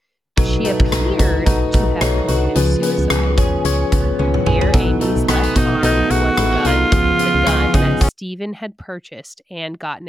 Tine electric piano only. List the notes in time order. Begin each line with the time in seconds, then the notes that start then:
0.37 B2 D#4 F#4 A4 B4
0.64 D#4 F#4 A4 B4
0.91 D#4 F#4 A4 B4
1.18 D#4 F#4 A4 B4
1.46 D#4 F#4 A4 B4
1.73 D#4 F#4 A4 B4
2.00 D#4 F#4 A4 C#5
2.28 D#4 F#4 A4 B4
2.55 C#3 C#4 F4 G#4 B4
2.82 C#4 F4 G#4 B4
3.10 C#4 F4 G#4 B4
3.37 C#4 F4 G#4 C#5
3.64 C#4 F4 G#4 C#5
3.91 C#4 F4 G#4 B4
4.19 C#4 F4 G#4 B4
4.46 C#4 F4 G#4 B4
4.73 B2 B3 D#4 F#4 A4
5.01 B3 D#4 F#4 A4
5.28 B3 D#4 F#4 A4
5.55 B3 D#4 F#4 A4
5.83 B3 D#4 F#4 A4
6.10 B3 D#4 F#4 G#4
6.37 B3 D#4 F#4 A4
6.64 B3 D#4 F#4 A4
6.91 C#3 B3 C#4 F4 G#4
7.19 B3 C#4 G#4
7.46 B3 C#4 F4 G#4
7.74 B3 C#4 F4 G#4
8.01 B3 C#4 F4 G#4